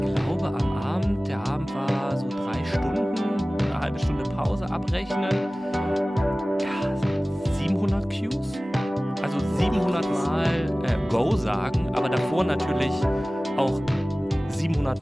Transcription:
Already playing: C2 G3 D4 E4 B4 E5 B5
0.16 G1, snare, closed hi-hat
0.39 closed hi-hat
0.59 G1 B3 C4 E4, kick, closed hi-hat
0.82 G2, closed hi-hat
1.02 kick, closed hi-hat
1.25 closed hi-hat
1.44 C2, muted clean electric guitar stroke, closed hi-hat
1.67 B3 C4 E4, closed hi-hat
1.87 G3 D4 B4, snare, closed hi-hat
2.10 C3, closed hi-hat
2.30 G3 D4 E4 D5 E5 B5, closed hi-hat
2.53 E2, closed hi-hat
2.72 E2 G3 B3 D4 F#5, kick, closed hi-hat
2.96 closed hi-hat
3.16 G3 D4 G4, closed hi-hat
3.39 E2, closed hi-hat
3.60 D2, snare, closed hi-hat
3.82 closed hi-hat
4.01 D2 G3 D4 E4 F#5, kick, closed hi-hat
4.25 B1, closed hi-hat
4.45 kick, closed hi-hat
4.68 closed hi-hat
4.87 muted clean electric guitar stroke, kick, closed hi-hat
5.10 G3 B3 D4 E4 F#5, closed hi-hat
5.31 snare, closed hi-hat
5.53 closed hi-hat
5.73 E2 G3 B3 D4 F#4 F#5, closed hi-hat
5.96 closed hi-hat
6.15 C2 G3 D4 E4 B4 E5, kick, closed hi-hat
6.39 closed hi-hat
6.59 B3 C4 E4, closed hi-hat
6.82 C2, closed hi-hat
7.03 G1, snare, closed hi-hat
7.25 closed hi-hat
7.44 G1 B3 C4 E4, kick, closed hi-hat
7.68 G2, closed hi-hat
7.88 kick, closed hi-hat
8.11 closed hi-hat
8.30 C2, muted clean electric guitar stroke, closed hi-hat
8.53 B3 C4 D4, closed hi-hat
8.73 G3 D4 G4 B4, snare, closed hi-hat
8.96 C3, closed hi-hat
9.16 G3 D4 E4 D5 B5, closed hi-hat
9.39 E2, closed hi-hat
9.58 E2 G3 B3 D4 F#4, kick, closed hi-hat
9.82 closed hi-hat
10.02 G3 D4 F#4, closed hi-hat
10.25 E2, closed hi-hat
10.45 D2, snare, closed hi-hat
10.68 closed hi-hat
10.87 D2 G3 D4 E4 A5, kick, closed hi-hat
11.11 B1, closed hi-hat
11.31 kick, closed hi-hat
11.54 closed hi-hat
11.73 B1, muted clean electric guitar stroke, kick, closed hi-hat
11.95 G3 B3 D4 E4 F#4, closed hi-hat
12.17 snare, closed hi-hat
12.39 E2, closed hi-hat
12.59 G3 B3 D4 E4 F#4, closed hi-hat
12.82 closed hi-hat
13.01 C2 G3 D4 E4 B4 B5, kick, closed hi-hat
13.25 closed hi-hat
13.44 B3 C4 E4, closed hi-hat
13.68 C2, closed hi-hat
13.88 G1, snare, closed hi-hat
14.10 closed hi-hat
14.30 G1 B3 C4 G4, kick, closed hi-hat
14.53 G2, closed hi-hat
14.74 kick, closed hi-hat
14.96 closed hi-hat

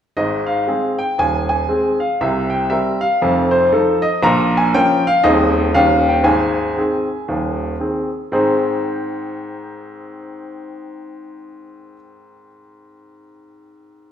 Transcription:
0.17 G#1 G#2 D#5
0.46 F5
0.67 G#3 C4 G#4
0.99 G5
1.18 D#1 D#2 G#5
1.49 G#5
1.68 G#3 C4 G#4
2.00 F5
2.21 C2 C3 E5
2.50 G5
2.70 G3 C4 A#4 E5
3.01 F5
3.22 F1 F2
3.51 C5
3.72 F3 D#4 A4
4.02 D#5
4.23 A#1 A#2 A#5
4.57 G#5
4.74 F3 C#4 A#4 G5
5.07 F5
5.24 D#1 D#2 D#3 C4 G#4 D#5
5.74 D#1 D#2 D#3 C#4 G4 F5
6.09 G5
6.23 G#1 G#2 G#5
6.77 D#3 C4 G#4
7.28 D#1 D#2
7.80 D#3 C4 G#4
8.32 G#2 D#3 C4 D#4 G#4 C5

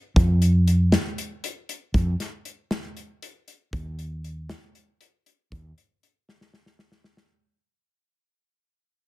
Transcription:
0.16 F2, kick, closed hi-hat
0.42 closed hi-hat
0.68 closed hi-hat
0.92 snare, closed hi-hat
1.18 closed hi-hat
1.44 closed hi-hat
1.69 closed hi-hat
1.94 F2, kick, closed hi-hat
2.20 snare, closed hi-hat
2.45 closed hi-hat
2.71 snare, closed hi-hat
2.97 closed hi-hat
3.22 closed hi-hat
3.48 closed hi-hat
3.73 D#2, kick, closed hi-hat
3.99 closed hi-hat
4.24 closed hi-hat
4.49 snare, closed hi-hat
4.75 closed hi-hat
5.01 closed hi-hat
5.26 closed hi-hat
5.52 D#2, kick, closed hi-hat
5.78 closed hi-hat
6.03 closed hi-hat
6.29 snare
6.41 snare
6.53 snare
6.66 snare
6.79 snare
6.92 snare
7.04 snare
7.17 snare

